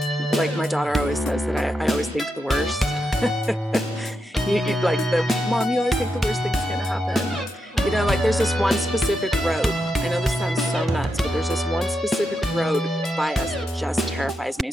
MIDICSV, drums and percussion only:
0, 0, Header, 1, 2, 480
1, 0, Start_track
1, 0, Tempo, 620476
1, 733, Time_signature, 11, 3, 24, 8
1, 11302, End_track
2, 0, Start_track
2, 0, Title_t, "Drums"
2, 12, Note_on_c, 9, 42, 57
2, 90, Note_off_c, 9, 42, 0
2, 255, Note_on_c, 9, 38, 99
2, 255, Note_on_c, 9, 42, 77
2, 332, Note_off_c, 9, 38, 0
2, 332, Note_off_c, 9, 42, 0
2, 493, Note_on_c, 9, 42, 55
2, 571, Note_off_c, 9, 42, 0
2, 733, Note_on_c, 9, 42, 74
2, 735, Note_on_c, 9, 36, 97
2, 811, Note_off_c, 9, 42, 0
2, 813, Note_off_c, 9, 36, 0
2, 974, Note_on_c, 9, 42, 55
2, 1052, Note_off_c, 9, 42, 0
2, 1217, Note_on_c, 9, 42, 58
2, 1294, Note_off_c, 9, 42, 0
2, 1456, Note_on_c, 9, 38, 97
2, 1456, Note_on_c, 9, 42, 76
2, 1533, Note_off_c, 9, 38, 0
2, 1533, Note_off_c, 9, 42, 0
2, 1699, Note_on_c, 9, 42, 61
2, 1776, Note_off_c, 9, 42, 0
2, 1938, Note_on_c, 9, 36, 65
2, 1938, Note_on_c, 9, 38, 30
2, 1938, Note_on_c, 9, 42, 56
2, 2015, Note_off_c, 9, 38, 0
2, 2015, Note_off_c, 9, 42, 0
2, 2016, Note_off_c, 9, 36, 0
2, 2176, Note_on_c, 9, 42, 79
2, 2178, Note_on_c, 9, 36, 104
2, 2253, Note_off_c, 9, 42, 0
2, 2255, Note_off_c, 9, 36, 0
2, 2418, Note_on_c, 9, 36, 70
2, 2419, Note_on_c, 9, 42, 55
2, 2495, Note_off_c, 9, 36, 0
2, 2496, Note_off_c, 9, 42, 0
2, 2656, Note_on_c, 9, 42, 54
2, 2733, Note_off_c, 9, 42, 0
2, 2898, Note_on_c, 9, 38, 108
2, 2898, Note_on_c, 9, 42, 84
2, 2975, Note_off_c, 9, 38, 0
2, 2975, Note_off_c, 9, 42, 0
2, 3136, Note_on_c, 9, 42, 57
2, 3213, Note_off_c, 9, 42, 0
2, 3378, Note_on_c, 9, 36, 92
2, 3378, Note_on_c, 9, 42, 76
2, 3455, Note_off_c, 9, 36, 0
2, 3455, Note_off_c, 9, 42, 0
2, 3618, Note_on_c, 9, 42, 60
2, 3695, Note_off_c, 9, 42, 0
2, 3859, Note_on_c, 9, 42, 61
2, 3937, Note_off_c, 9, 42, 0
2, 4098, Note_on_c, 9, 38, 98
2, 4098, Note_on_c, 9, 42, 80
2, 4175, Note_off_c, 9, 38, 0
2, 4175, Note_off_c, 9, 42, 0
2, 4336, Note_on_c, 9, 42, 64
2, 4414, Note_off_c, 9, 42, 0
2, 4577, Note_on_c, 9, 36, 71
2, 4578, Note_on_c, 9, 42, 60
2, 4655, Note_off_c, 9, 36, 0
2, 4655, Note_off_c, 9, 42, 0
2, 4814, Note_on_c, 9, 42, 84
2, 4817, Note_on_c, 9, 36, 105
2, 4891, Note_off_c, 9, 42, 0
2, 4894, Note_off_c, 9, 36, 0
2, 5057, Note_on_c, 9, 36, 79
2, 5058, Note_on_c, 9, 38, 33
2, 5058, Note_on_c, 9, 42, 57
2, 5135, Note_off_c, 9, 36, 0
2, 5135, Note_off_c, 9, 38, 0
2, 5135, Note_off_c, 9, 42, 0
2, 5297, Note_on_c, 9, 42, 57
2, 5375, Note_off_c, 9, 42, 0
2, 5538, Note_on_c, 9, 38, 103
2, 5538, Note_on_c, 9, 42, 71
2, 5615, Note_off_c, 9, 38, 0
2, 5615, Note_off_c, 9, 42, 0
2, 5779, Note_on_c, 9, 42, 55
2, 5857, Note_off_c, 9, 42, 0
2, 6017, Note_on_c, 9, 36, 105
2, 6017, Note_on_c, 9, 42, 68
2, 6094, Note_off_c, 9, 42, 0
2, 6095, Note_off_c, 9, 36, 0
2, 6255, Note_on_c, 9, 42, 52
2, 6257, Note_on_c, 9, 36, 65
2, 6332, Note_off_c, 9, 42, 0
2, 6334, Note_off_c, 9, 36, 0
2, 6499, Note_on_c, 9, 42, 57
2, 6577, Note_off_c, 9, 42, 0
2, 6738, Note_on_c, 9, 38, 103
2, 6738, Note_on_c, 9, 42, 77
2, 6815, Note_off_c, 9, 38, 0
2, 6815, Note_off_c, 9, 42, 0
2, 6979, Note_on_c, 9, 36, 67
2, 6979, Note_on_c, 9, 42, 60
2, 7056, Note_off_c, 9, 36, 0
2, 7057, Note_off_c, 9, 42, 0
2, 7219, Note_on_c, 9, 36, 75
2, 7219, Note_on_c, 9, 42, 55
2, 7296, Note_off_c, 9, 36, 0
2, 7297, Note_off_c, 9, 42, 0
2, 7459, Note_on_c, 9, 36, 105
2, 7459, Note_on_c, 9, 42, 87
2, 7536, Note_off_c, 9, 36, 0
2, 7536, Note_off_c, 9, 42, 0
2, 7699, Note_on_c, 9, 36, 66
2, 7700, Note_on_c, 9, 42, 66
2, 7776, Note_off_c, 9, 36, 0
2, 7777, Note_off_c, 9, 42, 0
2, 7937, Note_on_c, 9, 42, 59
2, 7939, Note_on_c, 9, 36, 71
2, 8015, Note_off_c, 9, 42, 0
2, 8016, Note_off_c, 9, 36, 0
2, 8181, Note_on_c, 9, 38, 57
2, 8258, Note_off_c, 9, 38, 0
2, 8420, Note_on_c, 9, 45, 80
2, 8498, Note_off_c, 9, 45, 0
2, 8539, Note_on_c, 9, 43, 73
2, 8617, Note_off_c, 9, 43, 0
2, 8657, Note_on_c, 9, 42, 67
2, 8658, Note_on_c, 9, 36, 89
2, 8735, Note_off_c, 9, 36, 0
2, 8735, Note_off_c, 9, 42, 0
2, 8898, Note_on_c, 9, 42, 54
2, 8976, Note_off_c, 9, 42, 0
2, 9139, Note_on_c, 9, 42, 52
2, 9216, Note_off_c, 9, 42, 0
2, 9378, Note_on_c, 9, 38, 104
2, 9378, Note_on_c, 9, 42, 76
2, 9455, Note_off_c, 9, 38, 0
2, 9455, Note_off_c, 9, 42, 0
2, 9617, Note_on_c, 9, 36, 64
2, 9619, Note_on_c, 9, 42, 53
2, 9695, Note_off_c, 9, 36, 0
2, 9696, Note_off_c, 9, 42, 0
2, 9859, Note_on_c, 9, 42, 53
2, 9936, Note_off_c, 9, 42, 0
2, 10097, Note_on_c, 9, 42, 67
2, 10175, Note_off_c, 9, 42, 0
2, 10336, Note_on_c, 9, 36, 63
2, 10337, Note_on_c, 9, 38, 31
2, 10337, Note_on_c, 9, 42, 58
2, 10413, Note_off_c, 9, 36, 0
2, 10414, Note_off_c, 9, 38, 0
2, 10414, Note_off_c, 9, 42, 0
2, 10578, Note_on_c, 9, 42, 55
2, 10655, Note_off_c, 9, 42, 0
2, 10813, Note_on_c, 9, 38, 92
2, 10813, Note_on_c, 9, 42, 67
2, 10891, Note_off_c, 9, 38, 0
2, 10891, Note_off_c, 9, 42, 0
2, 11055, Note_on_c, 9, 38, 29
2, 11055, Note_on_c, 9, 42, 53
2, 11132, Note_off_c, 9, 38, 0
2, 11132, Note_off_c, 9, 42, 0
2, 11302, End_track
0, 0, End_of_file